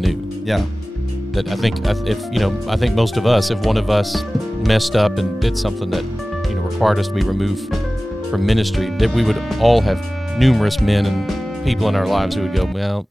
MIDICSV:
0, 0, Header, 1, 6, 480
1, 0, Start_track
1, 0, Key_signature, -2, "minor"
1, 0, Tempo, 510638
1, 56, Time_signature, 7, 3, 24, 8
1, 11962, End_track
2, 0, Start_track
2, 0, Title_t, "Tine electric piano"
2, 0, Program_c, 0, 4
2, 46, Note_on_c, 0, 55, 50
2, 47, Note_on_c, 0, 62, 47
2, 54, Note_on_c, 0, 65, 57
2, 736, Note_off_c, 0, 55, 0
2, 736, Note_off_c, 0, 62, 0
2, 740, Note_off_c, 0, 65, 0
2, 1492, Note_on_c, 0, 70, 74
2, 1731, Note_on_c, 0, 57, 47
2, 1734, Note_on_c, 0, 74, 92
2, 1736, Note_on_c, 0, 58, 50
2, 1740, Note_on_c, 0, 65, 53
2, 1742, Note_off_c, 0, 70, 0
2, 1975, Note_on_c, 0, 75, 74
2, 1983, Note_off_c, 0, 74, 0
2, 2098, Note_on_c, 0, 77, 77
2, 2100, Note_off_c, 0, 75, 0
2, 2209, Note_off_c, 0, 77, 0
2, 2220, Note_on_c, 0, 72, 84
2, 2330, Note_off_c, 0, 72, 0
2, 2341, Note_on_c, 0, 74, 80
2, 2418, Note_off_c, 0, 57, 0
2, 2421, Note_off_c, 0, 58, 0
2, 2423, Note_off_c, 0, 65, 0
2, 2459, Note_on_c, 0, 57, 45
2, 2463, Note_on_c, 0, 58, 41
2, 2467, Note_on_c, 0, 65, 49
2, 2563, Note_off_c, 0, 74, 0
2, 2675, Note_off_c, 0, 57, 0
2, 2677, Note_off_c, 0, 58, 0
2, 2679, Note_off_c, 0, 65, 0
2, 2696, Note_on_c, 0, 77, 81
2, 2941, Note_on_c, 0, 79, 92
2, 2944, Note_off_c, 0, 77, 0
2, 3184, Note_on_c, 0, 74, 85
2, 3187, Note_off_c, 0, 79, 0
2, 3411, Note_off_c, 0, 74, 0
2, 3413, Note_on_c, 0, 55, 51
2, 3422, Note_on_c, 0, 74, 52
2, 3424, Note_on_c, 0, 75, 86
2, 3426, Note_on_c, 0, 65, 57
2, 3782, Note_on_c, 0, 77, 80
2, 3792, Note_off_c, 0, 75, 0
2, 3888, Note_off_c, 0, 74, 0
2, 3900, Note_on_c, 0, 74, 90
2, 3904, Note_off_c, 0, 77, 0
2, 4011, Note_off_c, 0, 74, 0
2, 4020, Note_on_c, 0, 72, 80
2, 4117, Note_off_c, 0, 55, 0
2, 4124, Note_off_c, 0, 65, 0
2, 4129, Note_on_c, 0, 55, 46
2, 4131, Note_off_c, 0, 72, 0
2, 4131, Note_on_c, 0, 62, 46
2, 4136, Note_on_c, 0, 65, 52
2, 4138, Note_on_c, 0, 70, 77
2, 4349, Note_off_c, 0, 55, 0
2, 4350, Note_off_c, 0, 62, 0
2, 4353, Note_off_c, 0, 65, 0
2, 4383, Note_on_c, 0, 74, 89
2, 4385, Note_off_c, 0, 70, 0
2, 4625, Note_on_c, 0, 75, 88
2, 4628, Note_off_c, 0, 74, 0
2, 4740, Note_on_c, 0, 74, 80
2, 4745, Note_off_c, 0, 75, 0
2, 4863, Note_off_c, 0, 74, 0
2, 4865, Note_on_c, 0, 72, 83
2, 5093, Note_on_c, 0, 57, 55
2, 5100, Note_on_c, 0, 58, 48
2, 5104, Note_on_c, 0, 65, 57
2, 5109, Note_off_c, 0, 72, 0
2, 5114, Note_on_c, 0, 70, 84
2, 5224, Note_on_c, 0, 69, 72
2, 5230, Note_off_c, 0, 70, 0
2, 5277, Note_off_c, 0, 69, 0
2, 5346, Note_on_c, 0, 67, 63
2, 5565, Note_off_c, 0, 67, 0
2, 5820, Note_on_c, 0, 74, 98
2, 5931, Note_off_c, 0, 74, 0
2, 5943, Note_on_c, 0, 74, 85
2, 6052, Note_off_c, 0, 74, 0
2, 6057, Note_on_c, 0, 72, 84
2, 6281, Note_off_c, 0, 72, 0
2, 6284, Note_on_c, 0, 69, 73
2, 6403, Note_on_c, 0, 70, 81
2, 6415, Note_off_c, 0, 69, 0
2, 6522, Note_off_c, 0, 70, 0
2, 6528, Note_on_c, 0, 74, 86
2, 6738, Note_off_c, 0, 57, 0
2, 6742, Note_off_c, 0, 58, 0
2, 6744, Note_off_c, 0, 65, 0
2, 6756, Note_off_c, 0, 74, 0
2, 6758, Note_on_c, 0, 57, 57
2, 6766, Note_on_c, 0, 58, 51
2, 6770, Note_on_c, 0, 65, 62
2, 7247, Note_on_c, 0, 73, 96
2, 7371, Note_on_c, 0, 72, 101
2, 7377, Note_off_c, 0, 73, 0
2, 7452, Note_off_c, 0, 57, 0
2, 7456, Note_off_c, 0, 58, 0
2, 7458, Note_off_c, 0, 65, 0
2, 7735, Note_on_c, 0, 70, 75
2, 7745, Note_off_c, 0, 72, 0
2, 8419, Note_off_c, 0, 70, 0
2, 8453, Note_on_c, 0, 55, 61
2, 8454, Note_on_c, 0, 51, 73
2, 8455, Note_on_c, 0, 58, 62
2, 8458, Note_on_c, 0, 74, 79
2, 9128, Note_off_c, 0, 51, 0
2, 9128, Note_off_c, 0, 55, 0
2, 9129, Note_off_c, 0, 58, 0
2, 9130, Note_off_c, 0, 74, 0
2, 9176, Note_on_c, 0, 55, 58
2, 9177, Note_on_c, 0, 51, 64
2, 9178, Note_on_c, 0, 58, 52
2, 9178, Note_on_c, 0, 63, 65
2, 9345, Note_off_c, 0, 55, 0
2, 9346, Note_off_c, 0, 51, 0
2, 9346, Note_off_c, 0, 58, 0
2, 9346, Note_off_c, 0, 63, 0
2, 10373, Note_on_c, 0, 60, 59
2, 10374, Note_on_c, 0, 53, 67
2, 10374, Note_on_c, 0, 57, 56
2, 10375, Note_on_c, 0, 62, 67
2, 11048, Note_off_c, 0, 53, 0
2, 11048, Note_off_c, 0, 57, 0
2, 11048, Note_off_c, 0, 60, 0
2, 11049, Note_off_c, 0, 62, 0
2, 11095, Note_on_c, 0, 57, 56
2, 11097, Note_on_c, 0, 53, 58
2, 11097, Note_on_c, 0, 60, 52
2, 11097, Note_on_c, 0, 62, 67
2, 11768, Note_off_c, 0, 57, 0
2, 11769, Note_off_c, 0, 53, 0
2, 11769, Note_off_c, 0, 60, 0
2, 11769, Note_off_c, 0, 62, 0
2, 11962, End_track
3, 0, Start_track
3, 0, Title_t, "Marimba"
3, 0, Program_c, 1, 12
3, 41, Note_on_c, 1, 62, 85
3, 211, Note_off_c, 1, 62, 0
3, 291, Note_on_c, 1, 63, 68
3, 623, Note_off_c, 1, 63, 0
3, 766, Note_on_c, 1, 65, 70
3, 935, Note_off_c, 1, 65, 0
3, 1012, Note_on_c, 1, 65, 71
3, 1344, Note_off_c, 1, 65, 0
3, 1484, Note_on_c, 1, 60, 69
3, 1654, Note_off_c, 1, 60, 0
3, 1730, Note_on_c, 1, 65, 84
3, 2062, Note_off_c, 1, 65, 0
3, 2204, Note_on_c, 1, 65, 76
3, 2539, Note_off_c, 1, 65, 0
3, 2691, Note_on_c, 1, 67, 82
3, 2858, Note_off_c, 1, 67, 0
3, 2931, Note_on_c, 1, 65, 66
3, 3263, Note_off_c, 1, 65, 0
3, 3412, Note_on_c, 1, 62, 88
3, 3579, Note_off_c, 1, 62, 0
3, 3656, Note_on_c, 1, 63, 72
3, 3986, Note_off_c, 1, 63, 0
3, 4132, Note_on_c, 1, 65, 75
3, 4299, Note_off_c, 1, 65, 0
3, 4372, Note_on_c, 1, 65, 78
3, 4704, Note_off_c, 1, 65, 0
3, 4849, Note_on_c, 1, 60, 79
3, 5017, Note_off_c, 1, 60, 0
3, 5085, Note_on_c, 1, 65, 90
3, 5419, Note_off_c, 1, 65, 0
3, 5565, Note_on_c, 1, 65, 83
3, 5899, Note_off_c, 1, 65, 0
3, 6051, Note_on_c, 1, 67, 77
3, 6218, Note_off_c, 1, 67, 0
3, 6295, Note_on_c, 1, 65, 75
3, 6626, Note_off_c, 1, 65, 0
3, 6771, Note_on_c, 1, 62, 91
3, 6938, Note_off_c, 1, 62, 0
3, 7014, Note_on_c, 1, 63, 70
3, 7345, Note_off_c, 1, 63, 0
3, 7497, Note_on_c, 1, 65, 77
3, 7662, Note_off_c, 1, 65, 0
3, 7735, Note_on_c, 1, 65, 83
3, 8066, Note_off_c, 1, 65, 0
3, 8214, Note_on_c, 1, 60, 86
3, 8380, Note_off_c, 1, 60, 0
3, 8696, Note_on_c, 1, 60, 64
3, 9026, Note_off_c, 1, 60, 0
3, 9182, Note_on_c, 1, 60, 68
3, 9511, Note_off_c, 1, 60, 0
3, 9660, Note_on_c, 1, 51, 72
3, 9989, Note_off_c, 1, 51, 0
3, 10140, Note_on_c, 1, 62, 86
3, 10469, Note_off_c, 1, 62, 0
3, 10614, Note_on_c, 1, 65, 80
3, 10780, Note_off_c, 1, 65, 0
3, 10852, Note_on_c, 1, 62, 69
3, 11019, Note_off_c, 1, 62, 0
3, 11089, Note_on_c, 1, 60, 84
3, 11257, Note_off_c, 1, 60, 0
3, 11325, Note_on_c, 1, 62, 73
3, 11494, Note_off_c, 1, 62, 0
3, 11566, Note_on_c, 1, 60, 75
3, 11735, Note_off_c, 1, 60, 0
3, 11962, End_track
4, 0, Start_track
4, 0, Title_t, "Tenor saxophone"
4, 0, Program_c, 2, 66
4, 8231, Note_on_c, 2, 62, 97
4, 8478, Note_on_c, 2, 63, 112
4, 8492, Note_off_c, 2, 62, 0
4, 9185, Note_off_c, 2, 63, 0
4, 9191, Note_on_c, 2, 62, 105
4, 10136, Note_on_c, 2, 60, 101
4, 10150, Note_off_c, 2, 62, 0
4, 11097, Note_off_c, 2, 60, 0
4, 11105, Note_on_c, 2, 57, 95
4, 11585, Note_on_c, 2, 62, 91
4, 11599, Note_off_c, 2, 57, 0
4, 11824, Note_on_c, 2, 63, 87
4, 11838, Note_off_c, 2, 62, 0
4, 11962, Note_off_c, 2, 63, 0
4, 11962, End_track
5, 0, Start_track
5, 0, Title_t, "Upright bass"
5, 0, Program_c, 3, 32
5, 50, Note_on_c, 3, 31, 82
5, 263, Note_off_c, 3, 31, 0
5, 535, Note_on_c, 3, 38, 83
5, 746, Note_off_c, 3, 38, 0
5, 896, Note_on_c, 3, 36, 76
5, 1378, Note_off_c, 3, 36, 0
5, 1378, Note_on_c, 3, 43, 83
5, 1692, Note_off_c, 3, 43, 0
5, 1738, Note_on_c, 3, 31, 85
5, 1948, Note_off_c, 3, 31, 0
5, 2221, Note_on_c, 3, 29, 89
5, 2429, Note_off_c, 3, 29, 0
5, 2573, Note_on_c, 3, 41, 71
5, 3050, Note_off_c, 3, 41, 0
5, 3050, Note_on_c, 3, 43, 83
5, 3368, Note_off_c, 3, 43, 0
5, 3418, Note_on_c, 3, 31, 94
5, 3628, Note_off_c, 3, 31, 0
5, 3891, Note_on_c, 3, 38, 95
5, 4104, Note_off_c, 3, 38, 0
5, 4258, Note_on_c, 3, 36, 76
5, 4735, Note_off_c, 3, 36, 0
5, 4735, Note_on_c, 3, 43, 92
5, 5051, Note_off_c, 3, 43, 0
5, 5096, Note_on_c, 3, 31, 96
5, 5307, Note_off_c, 3, 31, 0
5, 5577, Note_on_c, 3, 29, 92
5, 5787, Note_off_c, 3, 29, 0
5, 5942, Note_on_c, 3, 41, 86
5, 6421, Note_off_c, 3, 41, 0
5, 6421, Note_on_c, 3, 43, 93
5, 6735, Note_off_c, 3, 43, 0
5, 6780, Note_on_c, 3, 31, 87
5, 6989, Note_off_c, 3, 31, 0
5, 7255, Note_on_c, 3, 29, 91
5, 7466, Note_off_c, 3, 29, 0
5, 7623, Note_on_c, 3, 41, 80
5, 8107, Note_off_c, 3, 41, 0
5, 8107, Note_on_c, 3, 43, 99
5, 8418, Note_off_c, 3, 43, 0
5, 8456, Note_on_c, 3, 36, 91
5, 8877, Note_off_c, 3, 36, 0
5, 8931, Note_on_c, 3, 36, 82
5, 9249, Note_off_c, 3, 36, 0
5, 9297, Note_on_c, 3, 41, 94
5, 9717, Note_off_c, 3, 41, 0
5, 9774, Note_on_c, 3, 39, 84
5, 9986, Note_off_c, 3, 39, 0
5, 10136, Note_on_c, 3, 38, 82
5, 10556, Note_off_c, 3, 38, 0
5, 10616, Note_on_c, 3, 38, 84
5, 10931, Note_off_c, 3, 38, 0
5, 10968, Note_on_c, 3, 43, 88
5, 11392, Note_off_c, 3, 43, 0
5, 11442, Note_on_c, 3, 41, 92
5, 11659, Note_off_c, 3, 41, 0
5, 11813, Note_on_c, 3, 36, 86
5, 11962, Note_off_c, 3, 36, 0
5, 11962, End_track
6, 0, Start_track
6, 0, Title_t, "Drums"
6, 50, Note_on_c, 9, 42, 74
6, 52, Note_on_c, 9, 36, 108
6, 144, Note_off_c, 9, 42, 0
6, 146, Note_off_c, 9, 36, 0
6, 291, Note_on_c, 9, 42, 56
6, 385, Note_off_c, 9, 42, 0
6, 533, Note_on_c, 9, 38, 101
6, 533, Note_on_c, 9, 42, 79
6, 627, Note_off_c, 9, 38, 0
6, 627, Note_off_c, 9, 42, 0
6, 774, Note_on_c, 9, 42, 56
6, 868, Note_off_c, 9, 42, 0
6, 1017, Note_on_c, 9, 42, 82
6, 1111, Note_off_c, 9, 42, 0
6, 1258, Note_on_c, 9, 36, 70
6, 1259, Note_on_c, 9, 42, 60
6, 1352, Note_off_c, 9, 36, 0
6, 1353, Note_off_c, 9, 42, 0
6, 1378, Note_on_c, 9, 38, 52
6, 1472, Note_off_c, 9, 38, 0
6, 1497, Note_on_c, 9, 47, 57
6, 1591, Note_off_c, 9, 47, 0
6, 1619, Note_on_c, 9, 43, 90
6, 1713, Note_off_c, 9, 43, 0
6, 1733, Note_on_c, 9, 82, 52
6, 1735, Note_on_c, 9, 42, 81
6, 1737, Note_on_c, 9, 36, 93
6, 1827, Note_off_c, 9, 82, 0
6, 1829, Note_off_c, 9, 42, 0
6, 1831, Note_off_c, 9, 36, 0
6, 1983, Note_on_c, 9, 38, 31
6, 1983, Note_on_c, 9, 42, 61
6, 2077, Note_off_c, 9, 38, 0
6, 2077, Note_off_c, 9, 42, 0
6, 2226, Note_on_c, 9, 38, 101
6, 2226, Note_on_c, 9, 42, 74
6, 2320, Note_off_c, 9, 38, 0
6, 2320, Note_off_c, 9, 42, 0
6, 2456, Note_on_c, 9, 82, 48
6, 2465, Note_on_c, 9, 42, 55
6, 2550, Note_off_c, 9, 82, 0
6, 2559, Note_off_c, 9, 42, 0
6, 2701, Note_on_c, 9, 36, 99
6, 2706, Note_on_c, 9, 42, 79
6, 2795, Note_off_c, 9, 36, 0
6, 2800, Note_off_c, 9, 42, 0
6, 2939, Note_on_c, 9, 82, 48
6, 2947, Note_on_c, 9, 42, 56
6, 3033, Note_off_c, 9, 82, 0
6, 3041, Note_off_c, 9, 42, 0
6, 3178, Note_on_c, 9, 82, 19
6, 3188, Note_on_c, 9, 42, 58
6, 3272, Note_off_c, 9, 82, 0
6, 3282, Note_off_c, 9, 42, 0
6, 3408, Note_on_c, 9, 82, 54
6, 3421, Note_on_c, 9, 36, 99
6, 3424, Note_on_c, 9, 42, 74
6, 3502, Note_off_c, 9, 82, 0
6, 3515, Note_off_c, 9, 36, 0
6, 3518, Note_off_c, 9, 42, 0
6, 3664, Note_on_c, 9, 42, 58
6, 3758, Note_off_c, 9, 42, 0
6, 3898, Note_on_c, 9, 38, 107
6, 3898, Note_on_c, 9, 42, 75
6, 3992, Note_off_c, 9, 38, 0
6, 3992, Note_off_c, 9, 42, 0
6, 4135, Note_on_c, 9, 82, 43
6, 4137, Note_on_c, 9, 38, 29
6, 4137, Note_on_c, 9, 42, 53
6, 4229, Note_off_c, 9, 82, 0
6, 4231, Note_off_c, 9, 38, 0
6, 4231, Note_off_c, 9, 42, 0
6, 4377, Note_on_c, 9, 36, 110
6, 4377, Note_on_c, 9, 42, 74
6, 4471, Note_off_c, 9, 36, 0
6, 4471, Note_off_c, 9, 42, 0
6, 4613, Note_on_c, 9, 42, 63
6, 4620, Note_on_c, 9, 82, 41
6, 4707, Note_off_c, 9, 42, 0
6, 4714, Note_off_c, 9, 82, 0
6, 4855, Note_on_c, 9, 42, 58
6, 4861, Note_on_c, 9, 82, 17
6, 4949, Note_off_c, 9, 42, 0
6, 4955, Note_off_c, 9, 82, 0
6, 5093, Note_on_c, 9, 42, 85
6, 5095, Note_on_c, 9, 36, 105
6, 5104, Note_on_c, 9, 82, 48
6, 5187, Note_off_c, 9, 42, 0
6, 5189, Note_off_c, 9, 36, 0
6, 5198, Note_off_c, 9, 82, 0
6, 5333, Note_on_c, 9, 42, 60
6, 5427, Note_off_c, 9, 42, 0
6, 5573, Note_on_c, 9, 38, 105
6, 5573, Note_on_c, 9, 42, 83
6, 5667, Note_off_c, 9, 38, 0
6, 5667, Note_off_c, 9, 42, 0
6, 5817, Note_on_c, 9, 42, 61
6, 5820, Note_on_c, 9, 82, 42
6, 5911, Note_off_c, 9, 42, 0
6, 5914, Note_off_c, 9, 82, 0
6, 6057, Note_on_c, 9, 36, 97
6, 6059, Note_on_c, 9, 38, 35
6, 6059, Note_on_c, 9, 42, 86
6, 6151, Note_off_c, 9, 36, 0
6, 6153, Note_off_c, 9, 38, 0
6, 6153, Note_off_c, 9, 42, 0
6, 6300, Note_on_c, 9, 82, 46
6, 6302, Note_on_c, 9, 38, 34
6, 6302, Note_on_c, 9, 42, 59
6, 6394, Note_off_c, 9, 82, 0
6, 6396, Note_off_c, 9, 38, 0
6, 6396, Note_off_c, 9, 42, 0
6, 6540, Note_on_c, 9, 42, 63
6, 6540, Note_on_c, 9, 82, 18
6, 6634, Note_off_c, 9, 42, 0
6, 6634, Note_off_c, 9, 82, 0
6, 6774, Note_on_c, 9, 82, 58
6, 6779, Note_on_c, 9, 36, 108
6, 6780, Note_on_c, 9, 42, 83
6, 6868, Note_off_c, 9, 82, 0
6, 6873, Note_off_c, 9, 36, 0
6, 6874, Note_off_c, 9, 42, 0
6, 7016, Note_on_c, 9, 82, 18
6, 7024, Note_on_c, 9, 42, 59
6, 7110, Note_off_c, 9, 82, 0
6, 7118, Note_off_c, 9, 42, 0
6, 7267, Note_on_c, 9, 38, 102
6, 7267, Note_on_c, 9, 42, 79
6, 7361, Note_off_c, 9, 38, 0
6, 7361, Note_off_c, 9, 42, 0
6, 7494, Note_on_c, 9, 82, 43
6, 7508, Note_on_c, 9, 42, 53
6, 7588, Note_off_c, 9, 82, 0
6, 7602, Note_off_c, 9, 42, 0
6, 7745, Note_on_c, 9, 42, 77
6, 7839, Note_off_c, 9, 42, 0
6, 7973, Note_on_c, 9, 82, 44
6, 7979, Note_on_c, 9, 36, 77
6, 7982, Note_on_c, 9, 42, 58
6, 8067, Note_off_c, 9, 82, 0
6, 8073, Note_off_c, 9, 36, 0
6, 8076, Note_off_c, 9, 42, 0
6, 8218, Note_on_c, 9, 36, 82
6, 8219, Note_on_c, 9, 38, 33
6, 8219, Note_on_c, 9, 42, 61
6, 8312, Note_off_c, 9, 36, 0
6, 8313, Note_off_c, 9, 38, 0
6, 8313, Note_off_c, 9, 42, 0
6, 8456, Note_on_c, 9, 49, 101
6, 8457, Note_on_c, 9, 36, 102
6, 8550, Note_off_c, 9, 49, 0
6, 8551, Note_off_c, 9, 36, 0
6, 8695, Note_on_c, 9, 42, 63
6, 8789, Note_off_c, 9, 42, 0
6, 8939, Note_on_c, 9, 38, 105
6, 8939, Note_on_c, 9, 42, 85
6, 9033, Note_off_c, 9, 38, 0
6, 9033, Note_off_c, 9, 42, 0
6, 9178, Note_on_c, 9, 42, 59
6, 9272, Note_off_c, 9, 42, 0
6, 9423, Note_on_c, 9, 42, 84
6, 9517, Note_off_c, 9, 42, 0
6, 9659, Note_on_c, 9, 42, 57
6, 9753, Note_off_c, 9, 42, 0
6, 9901, Note_on_c, 9, 42, 60
6, 9995, Note_off_c, 9, 42, 0
6, 10137, Note_on_c, 9, 36, 104
6, 10140, Note_on_c, 9, 42, 82
6, 10231, Note_off_c, 9, 36, 0
6, 10234, Note_off_c, 9, 42, 0
6, 10375, Note_on_c, 9, 38, 33
6, 10375, Note_on_c, 9, 42, 60
6, 10469, Note_off_c, 9, 38, 0
6, 10469, Note_off_c, 9, 42, 0
6, 10612, Note_on_c, 9, 38, 104
6, 10612, Note_on_c, 9, 42, 72
6, 10706, Note_off_c, 9, 38, 0
6, 10706, Note_off_c, 9, 42, 0
6, 10852, Note_on_c, 9, 42, 54
6, 10946, Note_off_c, 9, 42, 0
6, 11092, Note_on_c, 9, 42, 76
6, 11186, Note_off_c, 9, 42, 0
6, 11336, Note_on_c, 9, 38, 32
6, 11336, Note_on_c, 9, 42, 57
6, 11430, Note_off_c, 9, 38, 0
6, 11430, Note_off_c, 9, 42, 0
6, 11573, Note_on_c, 9, 42, 55
6, 11667, Note_off_c, 9, 42, 0
6, 11808, Note_on_c, 9, 42, 78
6, 11814, Note_on_c, 9, 36, 98
6, 11902, Note_off_c, 9, 42, 0
6, 11908, Note_off_c, 9, 36, 0
6, 11962, End_track
0, 0, End_of_file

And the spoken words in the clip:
knew. yeah That I think if you know I think most of us if one of us messed up and did something that you know required us to be removed from ministry that we would all have numerous men and people in our lives who would go well